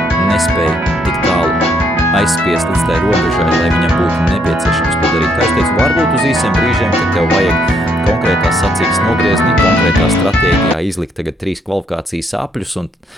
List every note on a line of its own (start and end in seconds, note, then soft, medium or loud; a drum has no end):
0.00 0.10 B3 medium
0.00 0.10 B4 medium
0.10 1.22 E2 medium
0.10 0.26 E2 medium
0.10 0.82 E4 medium
0.10 0.30 C#5 medium
0.10 kick medium
0.10 closed hi-hat medium
0.28 0.44 E2 medium
0.28 1.78 A3 medium
0.28 0.49 B4 medium
0.28 closed hi-hat medium
0.48 0.69 C#5 medium
0.48 kick medium
0.48 closed hi-hat medium
0.65 0.74 E2 medium
0.65 1.96 F#3 medium
0.65 0.73 B3 soft
0.65 closed hi-hat soft
0.69 0.88 B4 medium
0.73 1.04 C#4 soft
0.82 0.93 E3 medium
0.82 1.22 E4 soft
0.82 closed hi-hat medium
0.86 1.06 A4 medium
0.86 kick medium
0.86 snare soft
0.96 1.26 C#2 medium
1.05 1.97 C#4 medium
1.05 1.24 G#4 medium
1.05 kick medium
1.05 closed hi-hat soft
1.22 1.59 E2 medium
1.22 1.59 E4 soft
1.22 1.42 C#5 medium
1.22 snare medium
1.22 closed hi-hat medium
1.33 1.48 C#2 medium
1.43 1.62 A4 medium
1.43 closed hi-hat medium
1.52 1.67 E2 medium
1.59 1.95 E2 medium
1.59 1.96 E4 soft
1.59 1.81 C#5 medium
1.59 snare medium
1.59 closed hi-hat medium
1.70 1.86 E2 medium
1.80 1.97 A3 soft
1.80 2.00 G#4 medium
1.80 kick medium
1.80 closed hi-hat medium
1.96 3.46 E2 medium
1.96 2.14 E2 medium
1.96 2.73 G#4 medium
1.96 2.18 G#5 medium
1.96 kick medium
1.96 closed hi-hat medium
2.16 2.32 E2 medium
2.16 3.69 G#3 soft
2.16 2.38 B4 medium
2.16 closed hi-hat medium
2.37 2.58 E5 medium
2.37 closed hi-hat medium
2.54 2.63 E2 medium
2.54 3.85 E3 medium
2.54 2.92 D#4 soft
2.54 closed hi-hat medium
2.58 2.77 C#5 medium
2.73 2.83 E3 medium
2.73 3.11 B4 medium
2.73 2.95 B4 medium
2.73 kick medium
2.73 closed hi-hat medium
2.83 3.14 B1 medium
2.93 3.86 D#4 medium
2.93 3.14 D#5 medium
2.93 kick medium
2.93 closed hi-hat medium
3.11 3.86 B2 medium
3.11 3.48 F#4 medium
3.11 3.32 F#4 medium
3.11 snare loud
3.11 closed hi-hat medium
3.22 3.37 B1 medium
3.32 3.52 G#4 medium
3.32 closed hi-hat medium
3.41 3.56 E2 medium
3.48 3.86 E2 medium
3.48 3.85 G#4 medium
3.48 closed hi-hat medium
3.52 3.70 D#5 medium
3.52 snare loud
3.60 3.76 E2 medium
3.70 3.87 G#3 medium
3.70 3.89 B4 medium
3.70 kick medium
3.70 closed hi-hat medium
3.88 5.01 E2 medium
3.88 4.04 E2 medium
3.88 4.43 E3 medium
3.88 4.07 G#3 soft
3.88 4.43 C#4 medium
3.88 4.64 G#4 medium
3.88 4.09 C#5 medium
3.88 kick medium
3.88 closed hi-hat medium
4.07 4.22 E2 medium
4.07 5.60 G#3 medium
4.07 4.27 B4 medium
4.07 snare soft
4.07 closed hi-hat soft
4.27 4.47 C#5 medium
4.27 kick medium
4.27 closed hi-hat medium
4.44 4.52 E2 medium
4.44 5.76 E3 medium
4.44 4.83 C#4 soft
4.44 4.66 B4 medium
4.44 closed hi-hat medium
4.65 4.72 E3 medium
4.65 5.01 G#4 medium
4.65 4.84 A4 medium
4.65 kick medium
4.65 snare soft
4.65 closed hi-hat medium
4.74 5.04 E2 medium
4.84 5.77 C#4 medium
4.84 5.03 G#4 medium
4.84 kick medium
4.84 closed hi-hat medium
5.02 5.38 E2 medium
5.02 5.40 G#4 soft
5.02 5.22 C#5 medium
5.02 snare medium
5.02 closed hi-hat medium
5.11 5.27 E2 medium
5.22 5.41 A4 medium
5.22 snare soft
5.22 closed hi-hat medium
5.30 5.46 E2 medium
5.39 5.76 E2 medium
5.39 5.76 B4 medium
5.39 5.60 C#5 medium
5.39 snare loud
5.39 closed hi-hat medium
5.48 5.64 E2 medium
5.60 5.77 G#3 soft
5.60 5.79 G#4 medium
5.60 kick medium
5.60 closed hi-hat medium
5.78 6.92 E2 medium
5.78 5.94 E2 medium
5.78 6.56 F#4 soft
5.78 5.98 F#5 medium
5.78 kick loud
5.78 closed hi-hat medium
5.95 6.11 E2 medium
5.95 7.47 A3 medium
5.95 6.17 A4 medium
5.95 closed hi-hat medium
6.17 6.37 D#5 medium
6.17 closed hi-hat medium
6.33 6.42 E2 medium
6.33 7.66 D#3 medium
6.33 6.77 B3 medium
6.33 6.55 C#5 medium
6.33 snare soft
6.33 closed hi-hat medium
6.54 6.61 E3 medium
6.54 6.66 E4 medium
6.54 6.74 B4 medium
6.54 kick medium
6.54 closed hi-hat medium
6.61 6.92 F#2 medium
6.66 6.92 F#4 soft
6.73 6.93 D#5 medium
6.73 kick medium
6.73 closed hi-hat medium
6.77 8.23 B3 medium
6.92 7.28 E2 medium
6.92 7.29 F#4 medium
6.92 7.13 F#4 medium
6.92 snare medium
6.92 closed hi-hat medium
7.01 7.16 F#2 medium
7.12 7.31 G#4 medium
7.12 closed hi-hat medium
7.20 7.35 E2 medium
7.29 7.67 E2 medium
7.29 7.66 F#4 medium
7.29 7.49 D#5 medium
7.29 snare loud
7.29 closed hi-hat medium
7.38 7.54 E2 medium
7.47 7.86 A3 medium
7.47 7.68 B4 medium
7.47 kick medium
7.47 closed hi-hat medium
7.68 8.78 E2 medium
7.68 7.84 E2 medium
7.68 8.42 F#4 medium
7.68 7.87 C#5 medium
7.68 kick loud
7.68 closed hi-hat medium
7.86 8.02 E2 medium
7.86 9.38 A3 medium
7.86 8.06 B4 medium
7.86 closed hi-hat medium
8.06 8.24 C#5 medium
8.06 kick medium
8.06 closed hi-hat medium
8.23 8.32 E2 medium
8.23 9.54 D#3 medium
8.23 8.61 B3 medium
8.23 8.44 B4 medium
8.23 closed hi-hat medium
8.43 8.51 E3 medium
8.43 8.78 F#4 medium
8.43 8.63 A4 medium
8.43 kick medium
8.43 closed hi-hat medium
8.52 8.83 F#2 medium
8.62 9.58 B3 medium
8.62 8.82 G#4 medium
8.62 kick medium
8.62 snare soft
8.62 closed hi-hat medium
8.79 9.16 E2 medium
8.79 9.17 F#4 medium
8.79 9.01 C#5 medium
8.79 snare medium
8.90 9.06 F#2 medium
9.01 9.19 B4 medium
9.08 9.25 E2 medium
9.08 high tom medium
9.18 9.57 E2 medium
9.18 9.55 F#4 medium
9.18 9.39 D#5 medium
9.18 mid tom medium
9.28 9.43 E2 medium
9.33 mid tom medium
9.38 9.56 A3 medium
9.38 9.57 A4 medium
9.46 floor tom medium
9.57 9.73 A1 medium
9.57 9.83 E3 medium
9.57 9.83 A3 medium
9.57 9.83 C#4 medium
9.57 9.83 E4 medium
9.57 9.77 E5 medium
9.57 kick loud
9.57 crash loud
9.76 9.91 E2 loud
9.76 9.95 B4 medium
9.76 ride medium
9.94 10.10 A1 medium
9.94 10.19 E3 medium
9.94 10.20 A3 medium
9.94 10.20 C#4 medium
9.94 10.20 E4 loud
9.94 10.15 C#5 medium
9.94 kick loud
9.94 ride loud
10.14 10.22 F#2 medium
10.14 10.33 B4 medium
10.14 ride medium
10.34 10.41 G#1 medium
10.34 10.53 A4 medium
10.34 kick loud
10.34 ride medium
10.42 10.57 C#2 medium
10.52 10.74 E3 medium
10.52 10.74 A3 medium
10.52 10.74 C#4 medium
10.52 10.74 E4 medium
10.52 10.70 C#5 medium
10.52 kick medium
10.52 snare soft
10.52 ride medium
10.70 10.74 A4 medium
10.70 snare loud
10.70 ride loud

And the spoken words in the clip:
nespēja tik tālu aizspiest līdz tai robežai, lai viņam būtu nepieciešams to darīt. Kā jūs teicat, varbūt uz īsiem brīžiem, kad tev vajag konkrētā sacīks nogriezienī, konkrētā stratēģijā izlikt tagad trīs kvalifikācijas apļus, un,